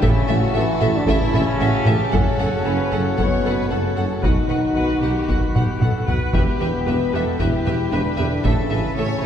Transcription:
Already playing: pipe organ E4 E5
0.01 double bass section A1, tuba A1, cello section A2, trombone section C#3, pipe organ A3 A5, french horn section C#4, violin section E4 E5, viola section A4, taiko
0.28 double bass section A1, tuba A1, cello section A2, violin section F#4 E5, viola section A4
0.54 tuba A1, double bass section A1, cello section A2, trombone section E3, french horn section E4, viola section A4, violin section E5
0.81 tuba A1, double bass section A1, cello section A2, viola section A4, violin section E5, taiko mid
0.92 trombone section D3, french horn section D4
1.06 tuba A1, double bass section A1, cello section A2, trombone section C#3, french horn section C#4, violin section E4 E5, viola section A4, taiko
1.33 tuba A1, double bass section A1, cello section A2, viola section A4, violin section E5, taiko mid
1.60 tuba A1, double bass section A1, cello section A2, violin section F#4 E5, viola section A4
1.86 tuba A1, double bass section A1, cello section A2, violin section G4 E5, viola section A4, taiko mid
2.11 double bass section F#1, tuba F#1, cello section F#2, trombone section C#3, french horn section C#4, pipe organ F#4 C#5 F#5, violin section A4 F#5, viola section A4, taiko
2.39 tuba F#1, double bass section F#1, cello section F#2, viola section A4, violin section F#5
2.65 double bass section F#1, tuba F#1, cello section F#2, viola section A4, violin section B4 F#5
2.91 tuba F#1, double bass section F#1, cello section F#2, viola section A4, violin section A4 F#5
3.17 double bass section F#1, tuba F#1, cello section F#2, trombone section B2, french horn section B3, viola section A4, violin section C#5 F#5, taiko
3.44 tuba F#1, double bass section F#1, cello section F#2, viola section A4, violin section B4 F#5
3.70 double bass section F#1, tuba F#1, cello section F#2, trombone section C#3, french horn section C#4, violin section A4 F#5, viola section A4
3.96 double bass section F#1, tuba F#1, cello section F#2, viola section A4, violin section F#5
4.22 double bass section B1, tuba B1, cello section B2, timpani B2, trombone section D#3, pipe organ B3 B4, french horn section D#4, viola section F#4 B4, violin section F#4 F#5, taiko
4.49 double bass section B1, tuba B1, cello section B2, viola section F#4 B4, violin section F#5
4.75 double bass section B1, tuba B1, cello section B2, viola section B4, violin section F#5
5.02 double bass section B1, tuba B1, cello section B2, viola section G4, violin section F#5
5.28 tuba B1, double bass section B1, cello section B2, viola section F#4, violin section F#5, taiko
5.55 double bass section B1, tuba B1, cello section B2, viola section G4, violin section F#5, taiko mid
5.81 tuba B1, double bass section B1, cello section B2, viola section A4, violin section F#5, taiko mid
6.07 tuba B1, double bass section B1, cello section B2, viola section B4, violin section F#5, taiko low
6.33 tuba E1, double bass section E1, cello section E2, trombone section B2, french horn section B3, pipe organ E4 G5, viola section G4 B4, violin section G4 E5, taiko
6.60 tuba E1, double bass section E1, cello section E2, viola section G4 B4, violin section E5
6.86 double bass section E1, tuba E1, cello section E2, viola section G4 B4, violin section B4 E5
7.13 tuba E1, double bass section E1, cello section E2, viola section G4 B4, violin section A4 E5
7.38 tuba E1, double bass section E1, cello section E2, trombone section E3, french horn section E4, viola section G4 B4, violin section G4 E5, taiko
7.66 double bass section E1, tuba E1, cello section E2, viola section G4 B4, violin section E5
7.91 double bass section E1, tuba E1, cello section E2, trombone section D3, french horn section D4, viola section G4 B4, violin section B4 E5
8.17 tuba E1, double bass section E1, cello section E2, viola section G4 B4, violin section E5
8.43 tuba A1, double bass section A1, cello section A2, trombone section C#3, pipe organ A3 E5 A5, french horn section C#4, viola section A4, violin section A4 E5, taiko
8.70 double bass section A1, tuba A1, cello section A2, viola section A4, violin section B4 E5
8.97 double bass section A1, tuba A1, cello section A2, viola section A4, violin section C#5 E5
9.22 violin section B4

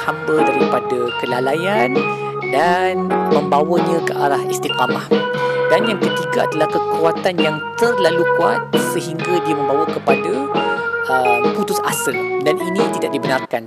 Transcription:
Already playing: tonewheel organ F#1 A#4
0.38 hollow-body jazz guitar F#3 A#3 E4 G#4, tonewheel organ G#4
0.60 snare, closed hi-hat
1.06 tonewheel organ A#4, open hi-hat
1.28 tonewheel organ C#2, kick, open hi-hat
1.75 tonewheel organ F#4
1.95 tonewheel organ G#4, snare, closed hi-hat
2.41 tonewheel organ F#4, open hi-hat
2.63 tonewheel organ F#2, kick, open hi-hat
3.10 hollow-body jazz guitar F#3 A#3 E4 G#4
3.31 snare, closed hi-hat
3.76 hollow-body jazz guitar F#3 A#3 E4 G#4, snare, open hi-hat
3.98 tonewheel organ C#2, kick, open hi-hat
4.69 tonewheel organ A#4
4.89 snare
5.11 tonewheel organ C#2 B4, snare
5.34 tonewheel organ C#2, kick, crash
5.79 hollow-body jazz guitar F3 B3 D#4
5.84 tonewheel organ A#4
6.01 snare, closed hi-hat
6.06 tonewheel organ B4
6.52 tonewheel organ G#4
6.69 tonewheel organ G#1, kick, open hi-hat
6.93 snare
7.15 snare
7.38 tonewheel organ A#4, snare, closed hi-hat
7.83 tonewheel organ B4, kick, open hi-hat
8.05 tonewheel organ C#2, kick, open hi-hat
8.52 tonewheel organ A#4
8.73 hollow-body jazz guitar F3 B3 D#4, tonewheel organ B4, snare, closed hi-hat
9.19 tonewheel organ G#4, kick, ride
9.41 tonewheel organ G#1
9.87 snare
10.08 tonewheel organ G#4, snare, closed hi-hat
10.32 snare
10.54 hollow-body jazz guitar F#3 A#3 E4 G#4, tonewheel organ A#4, snare, open hi-hat
10.76 tonewheel organ F#1, kick, open hi-hat
11.25 tonewheel organ G#4
11.44 snare, closed hi-hat
11.89 tonewheel organ A#4, kick
12.11 tonewheel organ A#1 F#4, kick, open hi-hat
12.60 tonewheel organ E4
12.78 hollow-body jazz guitar F#3 A#3 E4 G#4, snare, closed hi-hat
13.24 tonewheel organ E4, kick, ride

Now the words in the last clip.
hamba daripada kelalaian dan membawanya ke arah istiqamah dan yang ketiga adalah kekuatan yang terlalu kuat sehingga dia membawa kepada um, putus asa. Dan ini tidak dibenarkan.